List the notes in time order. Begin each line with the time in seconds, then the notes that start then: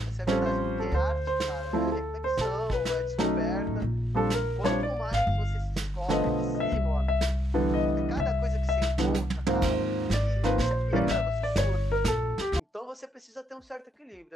Already playing: A1
0.27 F3 G3 C4 C#4 A4, snare
0.46 C5
0.79 A4
0.91 D2 C5, brush sweep
1.27 C5
1.40 snare, hi-hat pedal
1.73 F3 A3 C4 E4
1.87 G#4
1.92 A4
2.24 C5
2.37 B1 A4, brush sweep, snare
2.70 B4, kick
2.85 B4, snare, hi-hat pedal
3.18 F#3 A3 C#4 D#4, snare
3.67 A1
3.82 A#1, brush sweep
4.14 F3 G3 C4 D4 A4
4.30 A#4, snare, hi-hat pedal
4.63 F3 G3 C4 D4 C#5, snare
4.83 D5
5.11 G#1 F5, snare
5.27 G1, brush sweep
5.76 snare, hi-hat pedal
6.08 D3 F3 A3 B3 D#5, snare
6.24 B1
6.55 D#5
6.60 E5
6.72 C2, brush sweep
7.08 E5
7.21 snare, hi-hat pedal
7.54 D3 E3 G3 B3
7.74 D#5
8.17 C2 E5, brush sweep
8.69 E5
8.82 snare
8.98 D3 E3 G3 B3, snare
9.14 hi-hat pedal, high tom
9.30 high tom
9.47 G#2 D#3 F3 A#3 C4, high tom
9.62 D#2, brush sweep, kick, snare, crash
10.10 G#1 D5, snare, hi-hat pedal
10.43 D#3 F3 A#3 C4 B4, snare
10.58 A#1, snare
10.62 C5
10.93 E3 G3 A#3 C#4 D5
11.07 A1, brush sweep, snare
11.11 E5
11.43 D5
11.56 G1 C#5, snare, hi-hat pedal
11.92 A#4
12.04 A#1 A4, snare, hi-hat pedal
12.38 G4, muted upright bass stroke, snare
12.52 D2 F4, brush sweep, snare